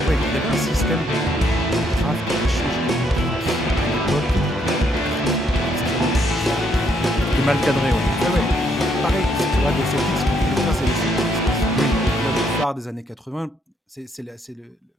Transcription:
0.07 D2 D3 A3 D4 C#5, kick
0.19 D2 D3 A3 D4 D5, crash
0.50 D2 D3 A3 C#5, snare, crash
0.54 A3 D4
0.64 D2 B4
0.74 kick
0.79 D2 D3 A3 F#4, kick, crash
0.96 D3 A3 D4
1.09 D3 A3 D4, snare
1.24 B2, floor tom
1.39 A1 A2 E3 A3, kick, crash
1.45 A3
1.69 A1 A2 E3, snare, crash
1.83 E2 E3 A3
1.89 A2
1.93 kick
1.99 A1 A2 E3, kick, crash
2.14 A2
2.27 A1 A2 E3 A3 B4, snare, crash
2.32 A3
2.42 E1 E2 B2 C#5, kick
2.47 E3
2.57 E1 E2 B2 E3 D5, crash
2.86 E1 E2 B2 C#5, snare, crash
2.90 E3
3.02 E1 B4
3.11 kick
3.17 E1 E2 B2 E4, kick, crash
3.31 E2 B2 E3
3.46 E2 B2 E3, snare, crash
3.61 D2 B4 E5
3.70 kick
3.75 G1 G2 D3 G3 A4 D5, kick, crash
3.92 E4 A4
4.05 G1 G2 D3 B4, snare, crash
4.19 D2 G2 D3 G3
4.29 kick
4.35 G1 G2 D3, kick, crash
4.49 G2
4.63 E2 G2 D3
4.67 G3, snare, crash
4.79 D2 D3 A3 D4, kick
4.93 D2 D3 A3 D4, crash
5.13 E5
5.23 D2 D3 A3 D4, snare, crash
5.39 D2
5.49 kick
5.53 E1 E2 B2 E3, kick, crash
5.71 D5
5.83 E2 B2 E3 E5, snare
5.98 D2 B2 E3 A5, snare
6.02 E2
6.11 A1 A2 E3 A3, kick, crash
6.16 E3 A3
6.26 A1
6.30 E3 E4
6.42 A1 A2 E3 A3, open hi-hat
6.46 snare
6.56 A1 F#3 F#4
6.72 A1 A2 E3 A3, kick, open hi-hat
6.88 A1 E3 E4, kick
7.00 A1 A2 E3 A3, snare, open hi-hat
7.18 A1 C#4 C#5, kick
7.30 A1 A2 E3 A3 C#4 C#5, kick, open hi-hat
7.45 A1
7.51 E3 E4
7.60 A1 A2 E3 A3, snare, open hi-hat
7.75 A1
7.91 A1 A2 E3 A3, kick, open hi-hat
8.06 G2, kick
8.19 A1 A2 E3 A3, snare, open hi-hat
8.36 A1 F#3 F#4, kick
8.48 D2 D3 A3 D4, kick, open hi-hat
8.63 D2
8.68 F#3 F#4
8.79 D2 D3 A3 D4, snare, open hi-hat
8.93 D2 G3 G4
9.08 D2 D3 A3 D4 A4, kick, open hi-hat
9.24 D2 A3 A4, kick
9.36 D2 D3 A3 D4, snare, open hi-hat
9.51 G1 G2 D3 G3, kick
9.65 G1 G2 D3 G3, open hi-hat
9.69 E3 E4
9.80 G1 F#3 F#4
9.96 G1 G2 D3 E3 G3 E4, snare, open hi-hat
10.11 G1
10.20 F#4
10.25 G1 G2 D3 G3 G4, kick, open hi-hat
10.41 E2, kick
10.56 G1 G2 D3 G3, snare, open hi-hat
10.71 G1, kick
10.86 A1 A2 E3 A3, kick, crash
11.01 A1 E3 E4
11.15 A1 A2 E3 A3, snare, open hi-hat
11.29 A1 A2 E3 A3
11.47 A1 A2 E3 F#3 A3 F#4, kick, open hi-hat
11.61 A1 E3 E4, kick
11.75 A1 A2 E3 A3 D4 D5, snare, open hi-hat
11.91 A1 C#4 C#5, kick
12.04 A1 A2 E3 A3 C#4 C#5, kick, open hi-hat
12.20 A1 E3 E4
12.34 A1 A3, snare, open hi-hat
12.38 A2 E3
12.47 A1 A2 E3 A3

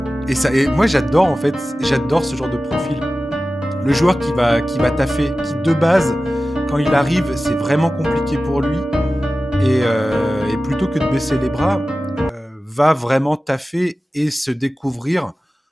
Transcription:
Already playing: C2 C4 D4 F4
0.05 A3
0.36 C4
0.65 C2 D#4
0.94 D4
1.24 G2 D4
1.53 C4
1.82 C2 A#3
2.13 A#3
2.43 D4
2.71 C2 D#4, frame drum
3.01 D4, frame drum
3.31 G2 D4
3.61 C4, frame drum
3.90 C2 A#3, frame drum
4.20 A#3
4.50 D4
4.79 C2 D#4, frame drum
5.09 D4, frame drum
5.38 G2 D4
5.67 C4, frame drum
5.97 C2 A#3, frame drum
6.25 A#3
6.55 D4
6.85 C2 D#4, frame drum
7.16 D4, frame drum
7.45 G2 D4
7.75 C4, frame drum
8.04 C2 A#3, frame drum
8.35 A#3
8.63 D4
8.93 C2 D#4, frame drum
9.23 D4
9.52 G2 D4, frame drum
9.81 C4
10.11 C2 A#3, frame drum
10.41 A#3, frame drum
10.72 D4
11.00 C2 D#4, frame drum
11.29 D4, frame drum
11.58 G2 D4
11.88 C4, frame drum
12.17 C2 A#3, frame drum

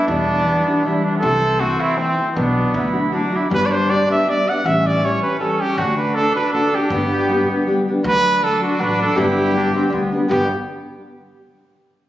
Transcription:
0.07 E2 B2 E3 G3 B3 D4 E4
0.45 E3 G3 D4 E4
0.66 E3 G3 D4 E4
0.84 E3 G3 D4 E4
1.04 D4
1.16 B3 A4
1.22 C2 C3 E3 A3 C4 E4
1.60 E3 A3 C4 E4 F#4
1.80 E4
1.96 E3 A3 C4 E4
2.18 A3 C4 E4
2.30 B3 C4
2.35 B1 B2 F#3 B3 D4 F#4
2.74 D2 F#3 A3 D4 E4 F#4
2.93 A3 D4 F#4
3.11 F#3 A3 D4 F#4
3.33 A3 D4 E4 F#4
3.50 G1 G2 D3 G3 B3 D4 G4
3.55 B4
3.66 D5
3.72 C5
3.88 G3 B3 D4 G4 D5
4.07 G3 B3 D4 G4 E5
4.26 G3 B3 D4 G4 D5
4.46 G3 B3 D4 G4 F#5
4.63 A1 A2 E3 G3 C#4 G4 E5
4.87 D5
5.02 E3 G3 C#4 G4 C#5
5.22 G3 C#4 G4 B4
5.39 E3 G3 C#4 G4 A4
5.61 G3 C#4 G4
5.78 D2 D3 A3 D4 F#4
5.97 B4
6.15 D3 A3 D4 F#4 A4
6.36 A3 D4 F#4 B4
6.53 D3 A3 D4 F#4 A4
6.74 A3 D4 F#4 G4
6.90 G1 G2 D3 G3 B3 D4 G4
7.30 G3 B3 D4 G4
7.50 G3 B3 D4 G4
7.67 G3 B3 D4 G4
7.88 G3 B3 D4 G4
8.03 D2 D3 F#3 A3 D4 F#4 B4
8.42 F#3 A3 D4 F#4 A4
8.62 A3 D4 F#4
8.78 A1 F#3 A3 D4 F#4 B4
8.99 A3 D4 F#4 A4
9.15 G1 G2 D3 G3 B3 D4 E4 G4
9.20 G4
9.53 G3 B3 D4 G4
9.73 G3 B3 C4 D4 G4
9.89 D2 G3 B3 D4 G4
9.94 B3
10.12 G3 B3 D4 G4
10.28 G1 G2 D3 G3 B3 D4 G4
10.32 B3

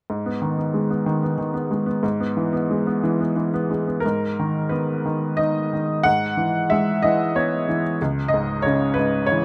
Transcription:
0.10 G#2
0.26 B3
0.42 D#3
0.58 B3
0.74 G#3
0.90 B3
1.06 D#3
1.23 B3
1.38 D#3
1.54 B3
1.71 G#3
1.86 B3
2.03 G#2
2.20 B3
2.37 E3
2.53 B3
2.70 G#3
2.87 B3
3.03 E3
3.20 B3
3.36 E3
3.54 B3
3.71 G#3
3.88 B3
4.00 A#4
4.06 G#2
4.39 D#3
4.69 B3 B4
5.05 D#3
5.37 D#4 D#5
5.73 D#3
6.03 G#2 F#5
6.37 E3
6.70 G#3 E5
7.02 E3 D#5
7.36 B3 C#5
7.69 E3
8.02 C#2
8.28 D#5
8.34 G#2
8.62 C#3 C#5
8.94 B4
8.98 G#2
9.26 C#5
9.32 E3

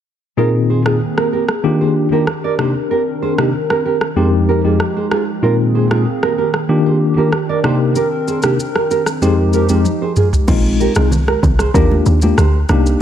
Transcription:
0.37 A#2 D#3 A#3 C4 D#4 F4 G#4 A#4
0.70 G#4 C5
0.85 A#2 C4 D#4 F4 G#4, cross-stick
1.18 G4 A#4, cross-stick
1.33 G4 A#4
1.49 cross-stick
1.64 D#3 A#3 D4 F4 G4
1.81 G#4 C5
2.12 D#3 A#3 D4 F4 G4 A#4
2.27 cross-stick
2.44 A#4 D5
2.58 C3 D#3 A#3 C4 D4 D#4 G4 A#4 C5, cross-stick
2.91 G4 A#4
3.22 G#4 C5
3.38 C3 A#3 D4 D#4 G4, cross-stick
3.70 G4 A#4, cross-stick
3.86 G4 A#4
4.01 cross-stick
4.16 F2 F3 G#3 C4 D#4 G4 G#4 C5
4.49 G4 A#4
4.64 F2 G#3 C4 D#4 F4 G4 G#4
4.80 cross-stick
4.97 G#4 C5
5.11 F4 G#4, cross-stick
5.42 A#2 D#3 G#3 A#3 C4 D#4 F4 G#4 A#4
5.75 G#4 C5
5.90 A#2 G#3 C4 D#4 F4 G#4, cross-stick
6.23 G4 A#4, cross-stick
6.38 G4 A#4
6.54 cross-stick
6.69 D#3 A#3 D4 F4 G4
6.86 G#4 C5
7.17 D#3 A#3 D4 F4 G4 A#4
7.33 cross-stick
7.49 A#4 D5
7.64 C3 A#3 C4 D4 D#4 G4 A#4 C5, cross-stick
7.96 G4 A#4, shaker
8.28 G#4 C5, shaker
8.43 C3 A#3 D4 D#4 G4, cross-stick, shaker
8.60 shaker
8.76 G4 A#4, cross-stick
8.91 G4 A#4, shaker
9.06 cross-stick, shaker
9.22 F2 F3 G#3 C4 D#4 G4 G#4 C5, shaker
9.53 G4 A#4, shaker
9.69 F2 G#3 C4 D#4 F4 G4 G#4, shaker
9.85 high tom, shaker
10.02 G#4 C5
10.16 F4 G#4, mid tom, shaker
10.33 floor tom, shaker
10.48 A#1 G#3 C4 D#4 F4, kick, crash, low conga, shaker
10.80 G4 A#4, shaker
10.95 C2 G#3 C4 D#4 F4 G#4, cross-stick, high conga, shaker
11.11 low conga, shaker
11.27 G4 A#4, cross-stick, high conga
11.43 C2, kick, low conga, shaker
11.59 G#4 C5, cross-stick, shaker
11.74 D#2 A#3 D4 F4 G4 A#4, kick, shaker
11.91 high conga
12.06 D#2, shaker
12.22 A#3 D4 F4 G4, high conga, shaker
12.38 D2 G4 C5, cross-stick, shaker
12.69 C2 A#3 D4 D#4 G4, cross-stick, high conga, shaker
12.86 shaker

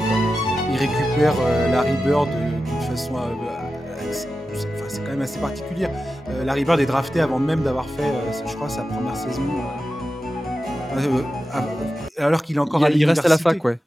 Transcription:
Already playing: C#4
0.00 A1 A2 F#4 A4 A5
0.12 B5
0.34 C#6
0.45 F#1 F#2 F#4 A5
0.56 F#5
0.68 G#4
0.78 G#5
0.86 B3 D#4 A4
0.90 B1 B2 A4 A5
1.00 G#5
1.12 F#5
1.32 E2 B3 E4 G#4
1.36 E1 E5
1.81 F#1 F#2
2.26 D#2
2.65 B3 E4 G#4
2.70 E1 E2 G#3 E4 B4 G#5
2.82 F#5
2.93 G#3 E4 B4 E5
3.14 E1 E2 G#3 E4 B4 G#5
3.27 A5
3.36 G#3 E4 B4 G#5
3.59 E1 E2 G#3 E4 B4 F#5
3.71 E5
3.81 G#3 E4 B4 D#5
3.93 C#5
3.97 G#3 B3 E4
4.02 G#1 G#2 G#3 E4 G#4 B4
4.15 D#5
4.26 G#3 E4 G#4 C#5
4.48 G#1 G#2 G#3 E4 G#4 B4
4.70 G#3 E4 G#4
4.92 G#1 G#2 G#3 E4 G#4
5.15 G#3 E4 G#4
5.32 G#3 E4 G#4 E5
5.36 C#2 G#3 E4 G#4
5.49 D#5
5.58 G#3 E4 G#4 C#5
5.80 C#2 G#3 E4 G#4 E5
5.93 F#5
6.02 G#3 E4 G#4 E5
6.25 C#2 G#3 E4 G#4 D#5
6.37 C#5
6.48 G#3 E4 G#4 B4
6.58 A4
6.65 C#4 E4 G#4
6.70 E1 E2 C#4 E4 G#4
6.81 B4
6.92 C#4 E4 G#4 A4
7.13 E1 E2 C#4 E4 G#4
7.36 C#4 E4 G#4
7.57 E1 E2 C#4 E4 G#4
7.80 C#4 E4 G#4
7.97 C#4 E4 A4 G#5
8.01 A1 A2 A3 E4 C#5
8.12 F#5
8.23 A1 A2 C#4 A4 E5
8.44 A1 A2 A3 E4 C#5 G#5
8.56 A5
8.67 A1 A2 C#4 A4 G#5
8.89 A1 A2 A3 E4 C#5 F#5
9.03 G#5
9.12 A1 A2 C#4 A4 F#5
9.25 B3 E5
9.30 B2 F#3 D4 F#4 B4
9.34 B1 D4 B5
9.47 A5
9.55 B1 B2 B3 F#4 G#5
9.78 B1 B2 F#3 D4 B4 B5
9.90 C#6
10.00 B1 B2 B3 F#4 B5
10.22 B1 B2 F#3 D4 B4 A5
10.35 G#5
10.43 B1 B2 B3 F#4 F#5
10.56 E5
10.63 B1 B2 F3 G#3 C#4 G#4 G#5
10.68 B2 F4
10.78 F#5
10.88 B1 B2 G#3 B3 G#4 F5
11.10 B1 B2 F3 C#4 F4 G#5
11.22 A5
11.33 B1 B2 G#3 B3 G#4 G#5
11.51 A3 C#4 F#4 F#5
11.55 A1 A2 F#3 A4
11.66 E5
11.77 A1 A2 A3 F#4 D5
11.96 A3 C#4 F#4
12.00 C#2 C#3 F#3 C#4 A4 C#5

